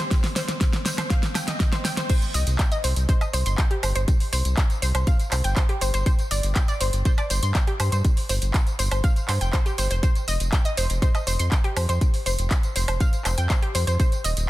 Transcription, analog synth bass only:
2.34 C2
2.47 C2
2.84 C2
2.96 C2
3.33 C2
3.46 G1
3.83 G1
3.95 G1
4.33 C2
4.45 C2
4.82 C2
4.95 C2
5.32 C2
5.44 G1
5.81 G1
5.94 G1
6.31 G1
6.43 G1
6.81 G1
6.93 G1
7.30 G1
7.43 G2
7.80 G2
7.92 G2
8.29 G1
8.42 G1
8.79 G1
8.91 G1
9.29 G2
9.41 F1
9.78 G1
9.91 F1
10.28 F1
10.40 F1
10.77 F1
10.90 F1
11.27 F1
11.39 F2
11.77 F2
11.89 F2
12.26 F1
12.38 F1
12.76 F1
12.88 F1
13.25 F1
13.38 F2
13.75 F2
13.87 F2
14.24 D#1
14.37 D#1

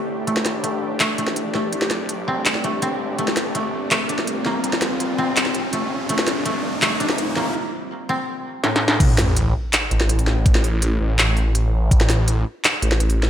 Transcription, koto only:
Already playing: A3 C4
0.27 A3
0.64 A3
1.00 A3
1.18 A3
1.55 A3
2.28 C4
2.64 A3
2.82 C4
3.19 A3
3.55 A3
3.91 A3
4.09 D4
4.46 A#3
5.18 C4
5.73 A3
6.10 A3
6.46 A3
6.82 A3
7.00 D4
7.36 A#3
8.09 C4
8.64 A2

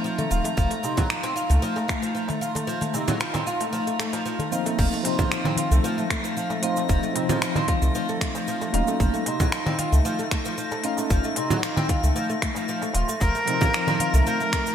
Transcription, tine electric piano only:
Already playing: F3 C4 D#4
0.86 D#4
2.97 D#4
4.51 F3 A#3 C4 D#4
5.03 F3 C4 D#4
6.62 F3 C4 D#4
7.13 F3 C4 D#4
8.72 F#3 A#3 C#4 D#4
9.28 D#4
10.84 C#4 D#4
11.39 D#4
13.46 F3 C4 D#4

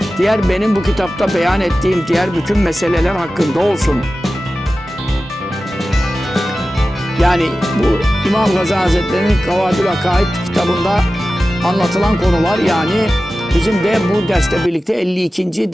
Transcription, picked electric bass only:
0.02 G1
0.23 G1
0.76 G1
1.18 D2
1.28 D2
1.50 G2
1.71 C2
2.14 C2
2.35 C2
2.87 C2
3.30 G2
3.40 G2
3.61 G2
3.82 C2
4.25 C2
4.46 C2
4.98 C2
5.40 G2
5.51 G2
5.72 G2
5.93 C2
6.25 G2
6.57 C2
6.68 C2
6.99 C2
7.83 C2
8.04 G1
8.35 D2
8.67 G1
8.78 E2
9.09 G2
9.30 E1
9.52 G2
9.73 B1
9.94 G1
10.14 A#1
10.46 F2
10.78 A#1
10.88 A#1
11.20 A#1
12.04 A#1
12.25 A#1
12.56 F2
12.88 A#1
12.99 G2
13.31 A#2
13.51 G1
13.73 A#2
13.94 A#1
14.16 C2
14.36 C2

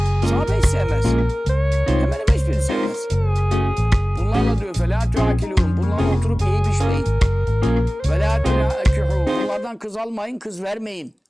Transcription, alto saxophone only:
Already playing: G#4
0.25 A#4
1.49 C#5
2.24 C#5
2.31 C5
2.73 A#4
3.14 G#4
6.41 G#4
6.83 A#4
8.00 C5
8.06 C#5
8.47 C5
8.88 C5

